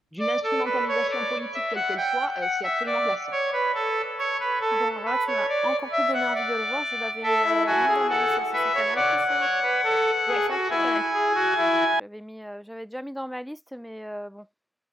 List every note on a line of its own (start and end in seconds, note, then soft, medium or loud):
0.20 0.39 D5 medium
0.44 0.62 A4 medium
0.65 0.84 B4 medium
0.88 1.07 C#5 medium
1.11 1.37 D5 medium
1.54 1.73 E5 medium
1.75 1.94 F#5 medium
1.98 2.25 G5 medium
2.41 2.60 F#5 medium
2.64 2.83 E5 medium
2.86 3.13 D5 medium
3.31 3.50 C#5 medium
3.53 3.71 B4 medium
3.75 4.02 A4 medium
4.18 4.37 C#5 medium
4.40 4.58 B4 medium
4.61 4.88 A4 medium
5.05 5.24 B4 medium
5.26 5.46 C#5 medium
5.49 5.76 D5 medium
5.92 6.11 E5 medium
6.14 6.33 F#5 medium
6.35 7.10 D5 medium
7.23 7.42 A4 medium
7.23 7.50 E5 medium
7.44 7.63 E4 medium
7.66 7.85 F#4 medium
7.66 7.93 G#5 medium
7.88 8.06 G#4 medium
8.10 8.37 A4 medium
8.10 8.37 F#5 medium
8.53 8.72 B4 medium
8.53 8.80 E5 medium
8.75 8.93 C#5 medium
8.96 9.23 D5 medium
8.96 10.46 F#5 medium
9.40 9.59 C#5 medium
9.62 9.81 B4 medium
9.84 10.11 A4 medium
10.27 10.46 G#4 medium
10.49 10.67 F#4 medium
10.70 10.97 E4 medium
10.70 12.00 G#5 medium
11.13 11.32 G#4 medium
11.34 11.53 F#4 medium
11.57 11.84 E4 medium